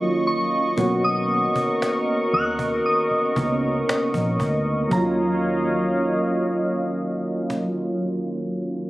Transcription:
0.00 0.77 D#3 medium
0.00 0.74 F#3 medium
0.00 0.77 F#3 soft
0.00 0.76 A#3 soft
0.00 0.78 C#4 medium
0.00 0.78 F4 medium
0.00 4.88 D#5 medium
0.00 4.88 C#6 medium
0.27 1.06 C#6 medium
0.76 1.46 B1 loud
0.76 0.83 D3 medium
0.76 3.32 A#3 medium
0.76 3.32 B3 medium
0.76 3.33 C#4 medium
0.76 3.33 F#4 medium
0.76 4.87 A#4 medium
0.76 cajon bass loud
0.83 3.35 D#3 medium
1.04 2.37 D#6 medium
1.56 cajon bass medium
1.82 cajon slap medium
2.33 2.79 D#2 medium
2.33 2.48 F#6 medium
2.59 cajon bass medium
2.86 4.36 D#6 medium
3.11 muted fingered electric bass stroke soft
3.36 3.82 C#2 medium
3.36 4.91 C#3 soft
3.36 4.90 A#3 soft
3.36 4.91 B3 soft
3.36 4.92 C#4 soft
3.36 4.92 D#4 medium
3.36 cajon bass medium
3.89 cajon slap loud
4.14 4.37 A#1 medium
4.14 cajon bass medium
4.40 4.85 D2 medium
4.40 cajon bass medium
4.88 7.97 D#2 medium
4.88 7.93 D#3 medium
4.88 7.95 F#3 medium
4.88 7.97 A#3 medium
4.88 7.96 C#5 medium
4.88 7.96 D#5 medium
4.88 7.96 F5 medium
4.88 cajon bass medium
4.93 7.99 C#4 medium
4.93 8.00 F4 medium
4.93 7.98 A#5 medium
7.50 cajon slap medium

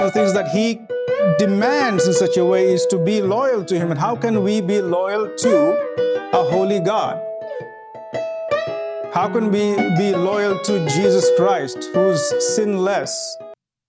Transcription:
0.00 0.49 E3 medium
0.00 0.16 F#5 loud
0.16 0.28 D5 medium
0.16 0.35 F#5 medium
0.35 0.65 E5 loud
0.53 1.04 B3 medium
0.89 1.42 B4 soft
1.07 1.58 E3 medium
1.07 1.62 D5 medium
1.42 1.61 B4 soft
1.61 1.79 B3 medium
1.61 1.80 B4 medium
1.80 1.98 G4 medium
1.98 2.14 B4 loud
2.15 2.66 E3 medium
2.15 3.24 B4 loud
2.52 3.59 E4 medium
2.70 3.21 G#3 medium
3.05 5.23 B3 soft
3.25 3.75 B2 medium
3.60 4.31 E4 soft
3.79 4.14 D#3 medium
4.15 4.34 C#3 medium
4.34 4.84 B2 medium
4.34 4.69 B4 medium
4.70 5.43 B4 medium
4.88 5.38 F#3 medium
5.24 5.77 D#4 soft
5.42 5.92 F#3 medium
5.42 5.87 D5 loud
5.79 6.49 D#4 soft
5.87 5.97 B4 loud
5.96 6.47 F#3 medium
5.96 6.15 B4 medium
6.15 6.33 G4 medium
6.33 6.51 B4 loud
6.51 7.01 A3 medium
6.51 7.60 E5 loud
6.87 7.40 A4 soft
7.05 7.55 C#4 medium
7.41 8.66 A4 soft
7.60 8.10 E3 medium
7.95 8.13 E5 soft
8.13 8.64 C#4 medium
8.13 8.50 E5 loud
8.51 9.05 E5 loud
8.67 9.18 E3 medium
8.67 9.02 G#4 medium
9.04 9.74 G#4 medium
9.22 9.57 F#3 medium
9.58 9.76 G#3 medium
9.77 10.27 A3 loud
9.77 9.96 F#5 loud
9.96 10.13 E5 loud
10.13 10.30 C#4 soft
10.13 10.31 C#5 loud
10.32 10.66 C#4 medium
10.32 10.50 E5 loud
10.50 10.68 C#5 loud
10.67 10.83 C#4 medium
10.67 10.85 B4 loud
10.86 11.36 B2 medium
10.86 11.03 G#4 loud
11.04 11.21 B4 loud
11.22 12.29 F#4 medium
11.22 11.51 B4 loud
11.40 11.90 F#3 medium
11.76 13.00 D#4 medium
11.94 12.44 F#3 medium
11.94 12.30 D5 loud
12.30 13.00 F#4 soft
12.30 12.60 B4 loud
12.48 12.99 F#3 medium
13.03 13.53 E3 medium
13.03 13.54 E5 soft
13.40 13.54 G#4 soft

